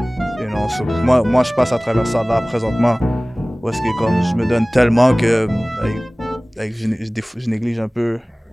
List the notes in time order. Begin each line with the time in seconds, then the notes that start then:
0.02 F#5
0.18 F#1 F#2 D#3 F#3 B3 F#4 F5
0.37 D#5
0.48 A#5
0.53 B1 B2 D#3 F#3 B3 F#4 G#5
0.70 D2 F#5
0.74 C#2
0.79 D2
0.83 D#2 E3
0.87 E2 G#3 B3 G#4 E5
1.06 C5
1.23 B1 B2 E3 G#3 B3 G#4 B4
1.42 D5
1.58 E2 E3 G#3 B3 G#4 E5
1.94 A#1 A#2 D3 F3 A#3 F4
2.30 F1 F2 D3 F3 A#3 F4
2.66 A#1 A#2 D3 F3 A#3 F4
3.01 B1 B2 D#3 A3 B3 F#4
3.36 F#1 F#2 D#3 A3 B3 F#4
3.71 B1 B2 D#3 A3 B3 F#4 A5
3.88 D#2 B5
3.93 D2
3.98 D#2 E2
4.06 F2 F3 A3 C4 A4 A5
4.24 G#5
4.41 E2 E3 B3 D4 G#4 A5
4.59 G#5
4.76 B1 B2 E3 B3 D4 G#4 E5
4.96 C5
5.10 A1 A2 E3 B3 C4 A4 B4
5.30 D5
5.47 E1 E2 E3 B3 C4 A4 E5
5.82 A1 A2 E3 B3 C4 A4 C5
6.18 A1 B3 C4 A4